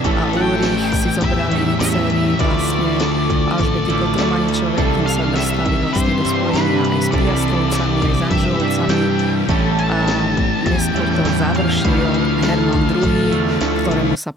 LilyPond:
<<
  \new Staff \with { instrumentName = "Lead electric guitar" } { \time 4/4 \key c \major \tempo 4 = 102 r8 g''4. e''4 e''4 | d''2.~ d''8 r8 | r8 f''8 e''4 c''4 b'4 | d''2 e''4 g''8. r16 |
r8 a''4. g''4. f''8~ | f''2. r4 | }
  \new Staff \with { instrumentName = "Twelve-string acoustic guitar" } { \time 4/4 \key c \major a'4 g'4 g'4 g'4 | b'4 a'4 a'4 a'4 | a'4 g'4 g'4 g'4 | a'4 g'4 g'4 g'4 |
a'4 g'4 g'4 g'4 | b'4 a'4 a'4 a'4 | }
  \new Staff \with { instrumentName = "Clean electric guitar" } { \clef bass \time 4/4 \key c \major <a, e g cis' e'>2~ <a, e g cis' e'>8 <a, e g cis' e'>8 <a, e g cis' e'>4 | <d f a e'>2~ <d f a e'>8 <d f a e'>8 <d f a e'>4 | <c e g d' e'>2~ <c e g d' e'>8 <c e g d' e'>8 <c e g d' e'>4 | <c e g d' e'>2~ <c e g d' e'>8 <c e g d' e'>8 <c e g d' e'>4 |
<a, e g cis' e'>2~ <a, e g cis' e'>8 <a, e g cis' e'>8 <a, e g cis' e'>4 | <d f a e'>2~ <d f a e'>8 <d f a e'>8 <d f a e'>4 | }
  \new Staff \with { instrumentName = "Distorted electric guitar" } { \clef bass \time 4/4 \key c \major <a, e a>1 | <d a d'>1 | <c g c'>1 | <c g c'>1 |
<a, e a>1 | <d a d'>1 | }
  \new Staff \with { instrumentName = "Fingered electric bass" } { \clef bass \time 4/4 \key c \major a,,2 e,8 e,8 e,4 | d,2 a,,8 a,,8 d,4 | c,2 g,8 g,8 g,4 | c,2 g,8 g,8 g,4 |
a,,2 e,8 e,8 e,4 | d,2 a,,8 e,8 d,8 c,8 | }
  \new DrumStaff \with { instrumentName = "Drums" } \drummode { \time 4/4 <hh bd>8 hh8 <hh sn>8 <hh bd>8 <hh bd>8 hh8 <hh sn>8 hh8 | <hh bd>8 hh8 <hh sn>8 <hh bd>8 <hh bd>8 hh8 <hh sn>8 hh8 | <hh bd>8 hh8 <hh sn>8 <hh bd>8 <hh bd>8 hh8 <hh sn>8 hh8 | <hh bd>8 hh8 <hh sn>8 <hh bd>8 <hh bd>8 hh8 <hh sn>8 hh8 |
<hh bd>8 hh8 <hh sn>8 <hh bd>8 <hh bd>8 hh16 sn16 <hh sn>8 hh8 | <hh bd>8 hh8 <hh sn>8 <hh bd>8 <hh bd>8 hh16 sn16 <hh sn>8 hh8 | }
>>